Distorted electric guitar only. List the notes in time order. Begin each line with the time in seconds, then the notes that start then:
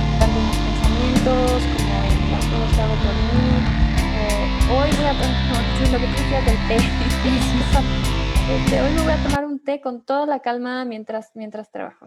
Already playing: D2 A2 D3
0.21 D2 A2 D3
0.52 D2 A2 D3
0.83 D2 A2 D3
1.14 D2 A2 D3
1.45 D2 A2 D3
1.77 D2 A2 D3
2.08 D2 A2 D3
2.39 D2 A2 D3
2.70 D2 A2 D3
3.01 D2 A2 D3
3.33 D2 A2 D3
3.64 D2 A2 D3
3.95 C3 G3 C4
4.27 C3 G3 C4
4.58 C3 G3 C4
4.89 C3 G3 C4
5.20 C3 G3 C4
5.52 C3 G3 C4
5.84 C3 G3 C4
6.14 C3 G3 C4
6.45 C3 G3 C4
6.76 C3 G3 C4
7.09 C3 G3 C4
7.40 C3 G3 C4
7.71 C3 G3 C4
8.03 C3 G3 C4
8.35 C3 G3 C4
8.65 C3 G3 C4
8.97 C3 G3 C4
9.27 C3 G3 C4